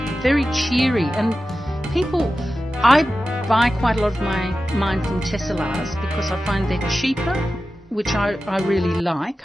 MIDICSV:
0, 0, Header, 1, 5, 480
1, 0, Start_track
1, 0, Tempo, 355030
1, 1540, Time_signature, 4, 2, 24, 8
1, 12172, End_track
2, 0, Start_track
2, 0, Title_t, "Grand piano"
2, 0, Program_c, 0, 0
2, 93, Note_on_c, 0, 55, 80
2, 99, Note_on_c, 0, 67, 72
2, 101, Note_on_c, 0, 79, 81
2, 490, Note_off_c, 0, 55, 0
2, 493, Note_off_c, 0, 67, 0
2, 494, Note_off_c, 0, 79, 0
2, 578, Note_on_c, 0, 51, 77
2, 581, Note_on_c, 0, 63, 82
2, 589, Note_on_c, 0, 75, 77
2, 776, Note_off_c, 0, 51, 0
2, 777, Note_off_c, 0, 63, 0
2, 782, Note_off_c, 0, 75, 0
2, 823, Note_on_c, 0, 55, 76
2, 824, Note_on_c, 0, 67, 73
2, 826, Note_on_c, 0, 79, 74
2, 1215, Note_off_c, 0, 55, 0
2, 1216, Note_off_c, 0, 67, 0
2, 1217, Note_off_c, 0, 79, 0
2, 1296, Note_on_c, 0, 55, 88
2, 1304, Note_on_c, 0, 67, 88
2, 1310, Note_on_c, 0, 79, 78
2, 1692, Note_off_c, 0, 55, 0
2, 1696, Note_off_c, 0, 67, 0
2, 1700, Note_off_c, 0, 79, 0
2, 1778, Note_on_c, 0, 62, 78
2, 1782, Note_on_c, 0, 74, 74
2, 1787, Note_on_c, 0, 86, 85
2, 2173, Note_off_c, 0, 62, 0
2, 2175, Note_off_c, 0, 74, 0
2, 2178, Note_off_c, 0, 86, 0
2, 2254, Note_on_c, 0, 55, 74
2, 2260, Note_on_c, 0, 67, 76
2, 2267, Note_on_c, 0, 79, 67
2, 2650, Note_off_c, 0, 55, 0
2, 2653, Note_off_c, 0, 67, 0
2, 2658, Note_off_c, 0, 79, 0
2, 2740, Note_on_c, 0, 62, 79
2, 2745, Note_on_c, 0, 74, 69
2, 2750, Note_on_c, 0, 86, 77
2, 2937, Note_off_c, 0, 62, 0
2, 2940, Note_off_c, 0, 74, 0
2, 2942, Note_off_c, 0, 86, 0
2, 2977, Note_on_c, 0, 55, 76
2, 2981, Note_on_c, 0, 67, 67
2, 2984, Note_on_c, 0, 79, 74
2, 3372, Note_off_c, 0, 55, 0
2, 3374, Note_off_c, 0, 67, 0
2, 3376, Note_off_c, 0, 79, 0
2, 3457, Note_on_c, 0, 52, 83
2, 3466, Note_on_c, 0, 64, 88
2, 3467, Note_on_c, 0, 76, 77
2, 3852, Note_off_c, 0, 52, 0
2, 3858, Note_off_c, 0, 64, 0
2, 3858, Note_off_c, 0, 76, 0
2, 3926, Note_on_c, 0, 55, 69
2, 3928, Note_on_c, 0, 67, 72
2, 3930, Note_on_c, 0, 79, 81
2, 4325, Note_off_c, 0, 55, 0
2, 4327, Note_off_c, 0, 67, 0
2, 4328, Note_off_c, 0, 79, 0
2, 4405, Note_on_c, 0, 52, 70
2, 4412, Note_on_c, 0, 64, 80
2, 4412, Note_on_c, 0, 76, 78
2, 4608, Note_off_c, 0, 52, 0
2, 4612, Note_off_c, 0, 64, 0
2, 4612, Note_off_c, 0, 76, 0
2, 4646, Note_on_c, 0, 55, 71
2, 4652, Note_on_c, 0, 67, 82
2, 4656, Note_on_c, 0, 79, 71
2, 5046, Note_off_c, 0, 55, 0
2, 5049, Note_off_c, 0, 67, 0
2, 5052, Note_off_c, 0, 79, 0
2, 5122, Note_on_c, 0, 58, 91
2, 5127, Note_on_c, 0, 70, 84
2, 5136, Note_on_c, 0, 82, 83
2, 5523, Note_off_c, 0, 58, 0
2, 5526, Note_off_c, 0, 70, 0
2, 5532, Note_off_c, 0, 82, 0
2, 5611, Note_on_c, 0, 65, 69
2, 5616, Note_on_c, 0, 77, 80
2, 5617, Note_on_c, 0, 89, 87
2, 6008, Note_off_c, 0, 65, 0
2, 6012, Note_off_c, 0, 77, 0
2, 6012, Note_off_c, 0, 89, 0
2, 6091, Note_on_c, 0, 58, 79
2, 6097, Note_on_c, 0, 70, 73
2, 6099, Note_on_c, 0, 82, 76
2, 6488, Note_off_c, 0, 58, 0
2, 6492, Note_off_c, 0, 70, 0
2, 6493, Note_off_c, 0, 82, 0
2, 6576, Note_on_c, 0, 63, 84
2, 6580, Note_on_c, 0, 75, 81
2, 6584, Note_on_c, 0, 87, 74
2, 6774, Note_off_c, 0, 63, 0
2, 6777, Note_off_c, 0, 75, 0
2, 6779, Note_off_c, 0, 87, 0
2, 6814, Note_on_c, 0, 58, 74
2, 6818, Note_on_c, 0, 70, 76
2, 6821, Note_on_c, 0, 82, 78
2, 7210, Note_off_c, 0, 58, 0
2, 7213, Note_off_c, 0, 70, 0
2, 7215, Note_off_c, 0, 82, 0
2, 7302, Note_on_c, 0, 51, 83
2, 7302, Note_on_c, 0, 63, 81
2, 7307, Note_on_c, 0, 75, 87
2, 7695, Note_off_c, 0, 51, 0
2, 7695, Note_off_c, 0, 63, 0
2, 7698, Note_off_c, 0, 75, 0
2, 7778, Note_on_c, 0, 55, 71
2, 7781, Note_on_c, 0, 67, 80
2, 7784, Note_on_c, 0, 79, 78
2, 8173, Note_off_c, 0, 55, 0
2, 8174, Note_off_c, 0, 67, 0
2, 8176, Note_off_c, 0, 79, 0
2, 8251, Note_on_c, 0, 51, 88
2, 8255, Note_on_c, 0, 63, 83
2, 8258, Note_on_c, 0, 75, 78
2, 8452, Note_off_c, 0, 51, 0
2, 8454, Note_off_c, 0, 63, 0
2, 8456, Note_off_c, 0, 75, 0
2, 8492, Note_on_c, 0, 55, 78
2, 8493, Note_on_c, 0, 67, 74
2, 8494, Note_on_c, 0, 79, 78
2, 8889, Note_off_c, 0, 55, 0
2, 8890, Note_off_c, 0, 67, 0
2, 8890, Note_off_c, 0, 79, 0
2, 8965, Note_on_c, 0, 56, 90
2, 8971, Note_on_c, 0, 68, 76
2, 8974, Note_on_c, 0, 80, 88
2, 9168, Note_off_c, 0, 56, 0
2, 9172, Note_off_c, 0, 68, 0
2, 9174, Note_off_c, 0, 80, 0
2, 9204, Note_on_c, 0, 65, 98
2, 9208, Note_on_c, 0, 68, 103
2, 9211, Note_on_c, 0, 70, 93
2, 9364, Note_off_c, 0, 65, 0
2, 9367, Note_off_c, 0, 68, 0
2, 9369, Note_off_c, 0, 70, 0
2, 9691, Note_on_c, 0, 65, 105
2, 9691, Note_on_c, 0, 70, 108
2, 9692, Note_on_c, 0, 68, 107
2, 9848, Note_off_c, 0, 70, 0
2, 9849, Note_off_c, 0, 65, 0
2, 9849, Note_off_c, 0, 68, 0
2, 9931, Note_on_c, 0, 65, 93
2, 9933, Note_on_c, 0, 70, 91
2, 9934, Note_on_c, 0, 68, 99
2, 10089, Note_off_c, 0, 65, 0
2, 10090, Note_off_c, 0, 70, 0
2, 10091, Note_off_c, 0, 68, 0
2, 10894, Note_on_c, 0, 68, 100
2, 10896, Note_on_c, 0, 65, 102
2, 10901, Note_on_c, 0, 70, 102
2, 11051, Note_off_c, 0, 68, 0
2, 11052, Note_off_c, 0, 65, 0
2, 11054, Note_off_c, 0, 70, 0
2, 11134, Note_on_c, 0, 50, 75
2, 11141, Note_on_c, 0, 62, 86
2, 11142, Note_on_c, 0, 74, 83
2, 11531, Note_off_c, 0, 50, 0
2, 11535, Note_off_c, 0, 62, 0
2, 11536, Note_off_c, 0, 74, 0
2, 11609, Note_on_c, 0, 53, 84
2, 11615, Note_on_c, 0, 65, 74
2, 11619, Note_on_c, 0, 77, 79
2, 11811, Note_off_c, 0, 53, 0
2, 11815, Note_off_c, 0, 65, 0
2, 11817, Note_off_c, 0, 77, 0
2, 11852, Note_on_c, 0, 57, 76
2, 11858, Note_on_c, 0, 69, 76
2, 11860, Note_on_c, 0, 81, 75
2, 12172, Note_off_c, 0, 57, 0
2, 12172, Note_off_c, 0, 69, 0
2, 12172, Note_off_c, 0, 81, 0
2, 12172, End_track
3, 0, Start_track
3, 0, Title_t, "Trombone section"
3, 0, Program_c, 1, 61
3, 0, Note_on_c, 1, 56, 91
3, 0, Note_on_c, 1, 60, 114
3, 307, Note_off_c, 1, 56, 0
3, 311, Note_off_c, 1, 60, 0
3, 331, Note_on_c, 1, 55, 75
3, 337, Note_on_c, 1, 58, 92
3, 559, Note_off_c, 1, 55, 0
3, 562, Note_off_c, 1, 58, 0
3, 568, Note_on_c, 1, 56, 80
3, 569, Note_on_c, 1, 60, 117
3, 802, Note_off_c, 1, 56, 0
3, 815, Note_off_c, 1, 60, 0
3, 818, Note_on_c, 1, 56, 87
3, 820, Note_on_c, 1, 53, 74
3, 1042, Note_off_c, 1, 56, 0
3, 1043, Note_off_c, 1, 53, 0
3, 1060, Note_on_c, 1, 55, 90
3, 1067, Note_on_c, 1, 51, 71
3, 1283, Note_off_c, 1, 55, 0
3, 1287, Note_off_c, 1, 51, 0
3, 1299, Note_on_c, 1, 53, 98
3, 1304, Note_on_c, 1, 50, 72
3, 1746, Note_off_c, 1, 53, 0
3, 1749, Note_off_c, 1, 50, 0
3, 1792, Note_on_c, 1, 50, 80
3, 1801, Note_on_c, 1, 47, 61
3, 2692, Note_off_c, 1, 50, 0
3, 2696, Note_off_c, 1, 47, 0
3, 3697, Note_on_c, 1, 59, 109
3, 3710, Note_on_c, 1, 55, 87
3, 4145, Note_off_c, 1, 59, 0
3, 4149, Note_on_c, 1, 57, 86
3, 4152, Note_off_c, 1, 55, 0
3, 4180, Note_on_c, 1, 54, 74
3, 4382, Note_on_c, 1, 59, 110
3, 4404, Note_off_c, 1, 57, 0
3, 4417, Note_on_c, 1, 55, 82
3, 4420, Note_off_c, 1, 54, 0
3, 4607, Note_off_c, 1, 55, 0
3, 4623, Note_on_c, 1, 55, 78
3, 4641, Note_off_c, 1, 59, 0
3, 4653, Note_on_c, 1, 52, 68
3, 4873, Note_on_c, 1, 54, 76
3, 4882, Note_off_c, 1, 55, 0
3, 4897, Note_off_c, 1, 52, 0
3, 4902, Note_on_c, 1, 48, 56
3, 5127, Note_off_c, 1, 54, 0
3, 5141, Note_off_c, 1, 48, 0
3, 5638, Note_on_c, 1, 60, 88
3, 5659, Note_on_c, 1, 63, 113
3, 6076, Note_off_c, 1, 60, 0
3, 6088, Note_off_c, 1, 63, 0
3, 6115, Note_on_c, 1, 58, 64
3, 6117, Note_on_c, 1, 61, 87
3, 6331, Note_off_c, 1, 58, 0
3, 6332, Note_off_c, 1, 61, 0
3, 6337, Note_on_c, 1, 63, 108
3, 6348, Note_on_c, 1, 58, 82
3, 6562, Note_off_c, 1, 63, 0
3, 6568, Note_off_c, 1, 58, 0
3, 6588, Note_on_c, 1, 60, 86
3, 6600, Note_on_c, 1, 56, 74
3, 6824, Note_off_c, 1, 60, 0
3, 6828, Note_on_c, 1, 58, 73
3, 6830, Note_off_c, 1, 56, 0
3, 6838, Note_on_c, 1, 55, 62
3, 7064, Note_off_c, 1, 58, 0
3, 7069, Note_off_c, 1, 55, 0
3, 7539, Note_on_c, 1, 56, 103
3, 7546, Note_on_c, 1, 53, 84
3, 7986, Note_off_c, 1, 56, 0
3, 7990, Note_off_c, 1, 53, 0
3, 8012, Note_on_c, 1, 55, 99
3, 8035, Note_on_c, 1, 51, 83
3, 8922, Note_off_c, 1, 55, 0
3, 8934, Note_off_c, 1, 51, 0
3, 8962, Note_on_c, 1, 50, 78
3, 8990, Note_on_c, 1, 46, 70
3, 9211, Note_off_c, 1, 50, 0
3, 9214, Note_on_c, 1, 56, 109
3, 9218, Note_on_c, 1, 53, 107
3, 9220, Note_on_c, 1, 58, 117
3, 9225, Note_off_c, 1, 46, 0
3, 9331, Note_off_c, 1, 56, 0
3, 9334, Note_off_c, 1, 53, 0
3, 9335, Note_off_c, 1, 58, 0
3, 9685, Note_on_c, 1, 53, 99
3, 9686, Note_on_c, 1, 58, 95
3, 9687, Note_on_c, 1, 56, 87
3, 9805, Note_off_c, 1, 53, 0
3, 9806, Note_off_c, 1, 56, 0
3, 9806, Note_off_c, 1, 58, 0
3, 9931, Note_on_c, 1, 56, 83
3, 9934, Note_on_c, 1, 53, 88
3, 9937, Note_on_c, 1, 58, 82
3, 10049, Note_off_c, 1, 56, 0
3, 10051, Note_off_c, 1, 53, 0
3, 10053, Note_off_c, 1, 58, 0
3, 10894, Note_on_c, 1, 56, 91
3, 10896, Note_on_c, 1, 53, 102
3, 10897, Note_on_c, 1, 58, 95
3, 11011, Note_off_c, 1, 56, 0
3, 11013, Note_off_c, 1, 53, 0
3, 11013, Note_off_c, 1, 58, 0
3, 11641, Note_on_c, 1, 53, 72
3, 11648, Note_on_c, 1, 57, 85
3, 11745, Note_off_c, 1, 53, 0
3, 11750, Note_off_c, 1, 57, 0
3, 11877, Note_on_c, 1, 53, 73
3, 11894, Note_on_c, 1, 57, 91
3, 12172, Note_off_c, 1, 53, 0
3, 12172, Note_off_c, 1, 57, 0
3, 12172, End_track
4, 0, Start_track
4, 0, Title_t, "Fingered electric bass"
4, 0, Program_c, 2, 33
4, 0, Note_on_c, 2, 32, 88
4, 257, Note_off_c, 2, 32, 0
4, 331, Note_on_c, 2, 39, 93
4, 1005, Note_off_c, 2, 39, 0
4, 1046, Note_on_c, 2, 43, 85
4, 2175, Note_off_c, 2, 43, 0
4, 2248, Note_on_c, 2, 38, 99
4, 2923, Note_off_c, 2, 38, 0
4, 2970, Note_on_c, 2, 36, 89
4, 4097, Note_off_c, 2, 36, 0
4, 4174, Note_on_c, 2, 43, 98
4, 4847, Note_off_c, 2, 43, 0
4, 4895, Note_on_c, 2, 34, 80
4, 6020, Note_off_c, 2, 34, 0
4, 6090, Note_on_c, 2, 39, 96
4, 6541, Note_off_c, 2, 39, 0
4, 6576, Note_on_c, 2, 34, 74
4, 6801, Note_off_c, 2, 34, 0
4, 6811, Note_on_c, 2, 32, 84
4, 7938, Note_off_c, 2, 32, 0
4, 8008, Note_on_c, 2, 39, 89
4, 8683, Note_off_c, 2, 39, 0
4, 8724, Note_on_c, 2, 34, 97
4, 9178, Note_off_c, 2, 34, 0
4, 9207, Note_on_c, 2, 34, 103
4, 9392, Note_off_c, 2, 34, 0
4, 9688, Note_on_c, 2, 34, 97
4, 9873, Note_off_c, 2, 34, 0
4, 9924, Note_on_c, 2, 34, 99
4, 10111, Note_off_c, 2, 34, 0
4, 10883, Note_on_c, 2, 34, 84
4, 11070, Note_off_c, 2, 34, 0
4, 11849, Note_on_c, 2, 41, 93
4, 12172, Note_off_c, 2, 41, 0
4, 12172, End_track
5, 0, Start_track
5, 0, Title_t, "Drums"
5, 90, Note_on_c, 9, 63, 94
5, 102, Note_on_c, 9, 65, 85
5, 226, Note_off_c, 9, 63, 0
5, 237, Note_off_c, 9, 65, 0
5, 577, Note_on_c, 9, 63, 37
5, 581, Note_on_c, 9, 65, 62
5, 712, Note_off_c, 9, 63, 0
5, 716, Note_off_c, 9, 65, 0
5, 815, Note_on_c, 9, 63, 36
5, 828, Note_on_c, 9, 65, 68
5, 950, Note_off_c, 9, 63, 0
5, 963, Note_off_c, 9, 65, 0
5, 1053, Note_on_c, 9, 63, 83
5, 1066, Note_on_c, 9, 65, 114
5, 1066, Note_on_c, 9, 66, 87
5, 1188, Note_off_c, 9, 63, 0
5, 1201, Note_off_c, 9, 65, 0
5, 1201, Note_off_c, 9, 66, 0
5, 1291, Note_on_c, 9, 63, 80
5, 1426, Note_off_c, 9, 63, 0
5, 1536, Note_on_c, 9, 65, 88
5, 1549, Note_on_c, 9, 63, 34
5, 1671, Note_off_c, 9, 65, 0
5, 1684, Note_off_c, 9, 63, 0
5, 1779, Note_on_c, 9, 65, 67
5, 1793, Note_on_c, 9, 63, 33
5, 1914, Note_off_c, 9, 65, 0
5, 1928, Note_off_c, 9, 63, 0
5, 2019, Note_on_c, 9, 63, 91
5, 2154, Note_off_c, 9, 63, 0
5, 2261, Note_on_c, 9, 63, 32
5, 2396, Note_off_c, 9, 63, 0
5, 2489, Note_on_c, 9, 65, 95
5, 2495, Note_on_c, 9, 63, 34
5, 2495, Note_on_c, 9, 64, 99
5, 2624, Note_off_c, 9, 65, 0
5, 2630, Note_off_c, 9, 63, 0
5, 2630, Note_off_c, 9, 64, 0
5, 2733, Note_on_c, 9, 65, 88
5, 2738, Note_on_c, 9, 63, 37
5, 2738, Note_on_c, 9, 64, 73
5, 2868, Note_off_c, 9, 65, 0
5, 2874, Note_off_c, 9, 63, 0
5, 2874, Note_off_c, 9, 64, 0
5, 2970, Note_on_c, 9, 66, 116
5, 2973, Note_on_c, 9, 63, 89
5, 3106, Note_off_c, 9, 66, 0
5, 3108, Note_off_c, 9, 63, 0
5, 3212, Note_on_c, 9, 63, 70
5, 3222, Note_on_c, 9, 66, 77
5, 3347, Note_off_c, 9, 63, 0
5, 3357, Note_off_c, 9, 66, 0
5, 3450, Note_on_c, 9, 63, 34
5, 3585, Note_off_c, 9, 63, 0
5, 3691, Note_on_c, 9, 63, 35
5, 3699, Note_on_c, 9, 65, 65
5, 3826, Note_off_c, 9, 63, 0
5, 3835, Note_off_c, 9, 65, 0
5, 3931, Note_on_c, 9, 63, 102
5, 3936, Note_on_c, 9, 65, 105
5, 3943, Note_on_c, 9, 75, 67
5, 4066, Note_off_c, 9, 63, 0
5, 4071, Note_off_c, 9, 65, 0
5, 4078, Note_off_c, 9, 75, 0
5, 4413, Note_on_c, 9, 65, 72
5, 4415, Note_on_c, 9, 63, 40
5, 4548, Note_off_c, 9, 65, 0
5, 4550, Note_off_c, 9, 63, 0
5, 4649, Note_on_c, 9, 65, 60
5, 4654, Note_on_c, 9, 63, 36
5, 4784, Note_off_c, 9, 65, 0
5, 4789, Note_off_c, 9, 63, 0
5, 4892, Note_on_c, 9, 65, 114
5, 4892, Note_on_c, 9, 75, 66
5, 4898, Note_on_c, 9, 63, 82
5, 5027, Note_off_c, 9, 65, 0
5, 5027, Note_off_c, 9, 75, 0
5, 5033, Note_off_c, 9, 63, 0
5, 5139, Note_on_c, 9, 63, 76
5, 5274, Note_off_c, 9, 63, 0
5, 5371, Note_on_c, 9, 75, 67
5, 5379, Note_on_c, 9, 63, 37
5, 5381, Note_on_c, 9, 65, 88
5, 5506, Note_off_c, 9, 75, 0
5, 5515, Note_off_c, 9, 63, 0
5, 5517, Note_off_c, 9, 65, 0
5, 5610, Note_on_c, 9, 65, 61
5, 5618, Note_on_c, 9, 63, 36
5, 5745, Note_off_c, 9, 65, 0
5, 5753, Note_off_c, 9, 63, 0
5, 5850, Note_on_c, 9, 63, 93
5, 5985, Note_off_c, 9, 63, 0
5, 6085, Note_on_c, 9, 63, 33
5, 6220, Note_off_c, 9, 63, 0
5, 6326, Note_on_c, 9, 75, 75
5, 6333, Note_on_c, 9, 63, 41
5, 6333, Note_on_c, 9, 64, 101
5, 6338, Note_on_c, 9, 65, 103
5, 6461, Note_off_c, 9, 75, 0
5, 6468, Note_off_c, 9, 63, 0
5, 6468, Note_off_c, 9, 64, 0
5, 6473, Note_off_c, 9, 65, 0
5, 6575, Note_on_c, 9, 63, 34
5, 6575, Note_on_c, 9, 64, 82
5, 6710, Note_off_c, 9, 63, 0
5, 6710, Note_off_c, 9, 64, 0
5, 6810, Note_on_c, 9, 63, 82
5, 6817, Note_on_c, 9, 65, 86
5, 6945, Note_off_c, 9, 63, 0
5, 6953, Note_off_c, 9, 65, 0
5, 7048, Note_on_c, 9, 75, 72
5, 7050, Note_on_c, 9, 63, 80
5, 7061, Note_on_c, 9, 65, 96
5, 7183, Note_off_c, 9, 75, 0
5, 7186, Note_off_c, 9, 63, 0
5, 7196, Note_off_c, 9, 65, 0
5, 7296, Note_on_c, 9, 63, 35
5, 7431, Note_off_c, 9, 63, 0
5, 7537, Note_on_c, 9, 65, 66
5, 7540, Note_on_c, 9, 63, 36
5, 7672, Note_off_c, 9, 65, 0
5, 7675, Note_off_c, 9, 63, 0
5, 7764, Note_on_c, 9, 75, 73
5, 7766, Note_on_c, 9, 63, 99
5, 7778, Note_on_c, 9, 65, 87
5, 7900, Note_off_c, 9, 75, 0
5, 7901, Note_off_c, 9, 63, 0
5, 7914, Note_off_c, 9, 65, 0
5, 8252, Note_on_c, 9, 63, 36
5, 8259, Note_on_c, 9, 65, 74
5, 8387, Note_off_c, 9, 63, 0
5, 8395, Note_off_c, 9, 65, 0
5, 8492, Note_on_c, 9, 63, 34
5, 8494, Note_on_c, 9, 65, 69
5, 8627, Note_off_c, 9, 63, 0
5, 8629, Note_off_c, 9, 65, 0
5, 8733, Note_on_c, 9, 75, 68
5, 8736, Note_on_c, 9, 63, 86
5, 8739, Note_on_c, 9, 65, 112
5, 8868, Note_off_c, 9, 75, 0
5, 8871, Note_off_c, 9, 63, 0
5, 8874, Note_off_c, 9, 65, 0
5, 8974, Note_on_c, 9, 63, 76
5, 9110, Note_off_c, 9, 63, 0
5, 9206, Note_on_c, 9, 75, 107
5, 9217, Note_on_c, 9, 63, 104
5, 9217, Note_on_c, 9, 65, 97
5, 9341, Note_off_c, 9, 75, 0
5, 9352, Note_off_c, 9, 63, 0
5, 9352, Note_off_c, 9, 65, 0
5, 9693, Note_on_c, 9, 75, 104
5, 9698, Note_on_c, 9, 65, 102
5, 9701, Note_on_c, 9, 63, 97
5, 9828, Note_off_c, 9, 75, 0
5, 9833, Note_off_c, 9, 65, 0
5, 9836, Note_off_c, 9, 63, 0
5, 9934, Note_on_c, 9, 65, 102
5, 9935, Note_on_c, 9, 75, 106
5, 9940, Note_on_c, 9, 63, 92
5, 10069, Note_off_c, 9, 65, 0
5, 10071, Note_off_c, 9, 75, 0
5, 10075, Note_off_c, 9, 63, 0
5, 10887, Note_on_c, 9, 75, 104
5, 10894, Note_on_c, 9, 65, 88
5, 10901, Note_on_c, 9, 63, 94
5, 11022, Note_off_c, 9, 75, 0
5, 11029, Note_off_c, 9, 65, 0
5, 11037, Note_off_c, 9, 63, 0
5, 11145, Note_on_c, 9, 63, 34
5, 11280, Note_off_c, 9, 63, 0
5, 11375, Note_on_c, 9, 65, 65
5, 11382, Note_on_c, 9, 63, 36
5, 11510, Note_off_c, 9, 65, 0
5, 11517, Note_off_c, 9, 63, 0
5, 11608, Note_on_c, 9, 75, 72
5, 11612, Note_on_c, 9, 65, 84
5, 11617, Note_on_c, 9, 63, 95
5, 11743, Note_off_c, 9, 75, 0
5, 11747, Note_off_c, 9, 65, 0
5, 11752, Note_off_c, 9, 63, 0
5, 12094, Note_on_c, 9, 65, 70
5, 12109, Note_on_c, 9, 63, 38
5, 12172, Note_off_c, 9, 63, 0
5, 12172, Note_off_c, 9, 65, 0
5, 12172, End_track
0, 0, End_of_file